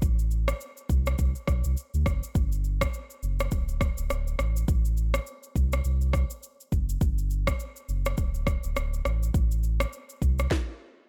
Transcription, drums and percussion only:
0.02 kick loud
0.02 shaker medium
0.19 shaker medium
0.31 shaker soft
0.48 cross-stick loud
0.48 shaker medium
0.61 shaker medium
0.77 shaker medium
0.89 kick medium
0.89 shaker medium
1.06 cross-stick loud
1.06 shaker medium
1.18 kick medium
1.18 shaker medium
1.35 shaker soft
1.47 kick medium
1.47 cross-stick medium
1.47 shaker medium
1.64 shaker medium
1.77 shaker medium
1.94 shaker medium
2.06 kick medium
2.06 cross-stick medium
2.06 shaker soft
2.23 shaker medium
2.35 kick loud
2.35 shaker medium
2.52 shaker medium
2.64 shaker soft
2.81 kick medium
2.81 cross-stick loud
2.81 shaker loud
2.94 shaker medium
3.10 shaker soft
3.23 shaker medium
3.40 cross-stick loud
3.40 shaker medium
3.51 kick medium
3.51 shaker medium
3.68 shaker medium
3.81 kick medium
3.81 cross-stick medium
3.81 shaker medium
3.98 shaker medium
4.10 cross-stick medium
4.10 shaker medium
4.27 shaker medium
4.39 cross-stick medium
4.39 shaker medium
4.57 shaker medium
4.68 kick loud
4.68 shaker medium
4.85 shaker medium
4.97 shaker medium
5.14 cross-stick loud
5.14 shaker medium
5.27 shaker medium
5.43 shaker medium
5.56 kick medium
5.56 shaker medium
5.73 cross-stick loud
5.73 shaker medium
5.84 shaker medium
6.01 shaker soft
6.13 kick loud
6.13 cross-stick loud
6.13 shaker medium
6.30 shaker medium
6.43 shaker medium
6.60 shaker medium
6.72 kick medium
6.72 shaker medium
6.89 shaker medium
7.01 kick loud
7.01 shaker medium
7.18 shaker medium
7.30 shaker soft
7.47 kick medium
7.47 cross-stick loud
7.47 shaker medium
7.60 shaker medium
7.76 shaker medium
7.89 shaker medium
8.06 cross-stick loud
8.06 shaker medium
8.17 kick medium
8.17 shaker medium
8.34 shaker soft
8.47 kick medium
8.47 cross-stick medium
8.47 shaker medium
8.63 shaker medium
8.76 cross-stick medium
8.76 shaker medium
8.94 shaker medium
9.05 cross-stick medium
9.05 shaker soft
9.23 shaker medium
9.34 kick loud
9.34 shaker medium
9.51 shaker medium
9.63 shaker soft
9.80 cross-stick loud
9.80 shaker medium
9.93 shaker medium
10.09 shaker medium
10.22 kick medium
10.22 shaker medium
10.39 cross-stick medium
10.39 shaker medium
10.51 kick loud
10.51 snare medium

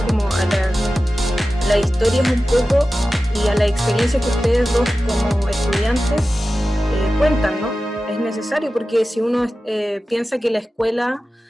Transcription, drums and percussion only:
0.09 kick loud
0.09 closed hi-hat medium
0.20 closed hi-hat medium
0.31 open hi-hat loud
0.42 closed hi-hat medium
0.53 kick loud
0.53 clap loud
0.53 closed hi-hat medium
0.63 closed hi-hat medium
0.74 open hi-hat medium
0.85 closed hi-hat medium
0.96 kick loud
0.96 closed hi-hat medium
1.07 closed hi-hat medium
1.18 open hi-hat loud
1.29 closed hi-hat medium
1.40 kick loud
1.40 clap loud
1.40 closed hi-hat medium
1.50 closed hi-hat medium
1.61 open hi-hat medium
1.72 closed hi-hat medium
1.83 kick loud
1.83 closed hi-hat medium
1.94 closed hi-hat medium
2.05 open hi-hat loud
2.16 closed hi-hat medium
2.26 kick loud
2.26 clap loud
2.26 closed hi-hat medium
2.37 closed hi-hat medium
2.48 open hi-hat medium
2.59 closed hi-hat medium
2.70 kick loud
2.70 closed hi-hat medium
2.81 closed hi-hat medium
2.92 open hi-hat loud
3.03 closed hi-hat medium
3.13 kick loud
3.13 clap loud
3.13 closed hi-hat medium
3.24 closed hi-hat medium
3.35 open hi-hat medium
3.46 closed hi-hat medium
3.57 kick loud
3.57 closed hi-hat medium
3.68 closed hi-hat medium
3.79 open hi-hat loud
3.90 closed hi-hat medium
4.00 kick loud
4.00 clap loud
4.00 closed hi-hat medium
4.11 closed hi-hat medium
4.22 open hi-hat medium
4.33 closed hi-hat medium
4.44 kick loud
4.44 closed hi-hat medium
4.55 closed hi-hat medium
4.66 open hi-hat loud
4.77 closed hi-hat medium
4.87 kick loud
4.87 clap loud
4.87 closed hi-hat medium
4.98 closed hi-hat medium
5.09 open hi-hat medium
5.20 closed hi-hat medium
5.31 kick loud
5.31 closed hi-hat medium
5.42 closed hi-hat medium
5.53 open hi-hat loud
5.64 closed hi-hat medium
5.74 kick loud
5.74 clap loud
5.74 closed hi-hat medium
5.85 closed hi-hat medium
5.96 open hi-hat medium
6.07 closed hi-hat medium
6.18 kick loud
6.18 crash medium

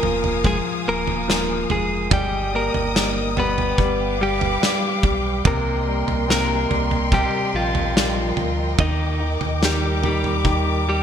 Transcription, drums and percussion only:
0.03 floor tom medium
0.24 floor tom medium
0.44 kick medium
0.44 floor tom medium
1.07 floor tom medium
1.30 snare medium
1.70 floor tom medium
2.11 kick loud
2.11 floor tom loud
2.74 floor tom medium
2.96 snare loud
3.37 floor tom medium
3.58 floor tom medium
3.78 kick medium
3.78 floor tom medium
4.41 floor tom medium
4.63 snare medium
5.03 kick medium
5.03 floor tom medium
5.45 kick loud
5.45 floor tom loud
6.08 floor tom medium
6.30 snare loud
6.71 floor tom medium
6.91 floor tom medium
7.12 kick medium
7.12 floor tom medium
7.75 floor tom medium
7.97 snare loud
8.37 floor tom medium
8.79 kick loud
8.79 floor tom loud
9.41 floor tom medium
9.63 snare loud
10.03 floor tom medium
10.24 floor tom medium
10.45 kick medium
10.45 floor tom medium

